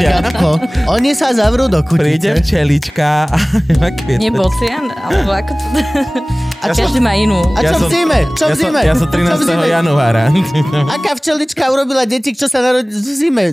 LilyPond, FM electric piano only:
\new Staff \with { instrumentName = "FM electric piano" } { \time 4/4 \key ees \minor \tempo 4 = 65 <ges bes des' ees' ges'>1 | <ais b des' dis' fis'>1 | <aes ces' des' ees' f'>2 <ges bes des' ees' f'>2 | }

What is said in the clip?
Gabko, oni sa zavrú do Príde kutice. včelička a má kvietať. Nie bocian, alebo ako to... A Každý má inú. A čo v zime? Čo v ja som, zime? ja som Čo v 13. zime? januára. Aká včelička urobila deti, čo sa narodí v zime?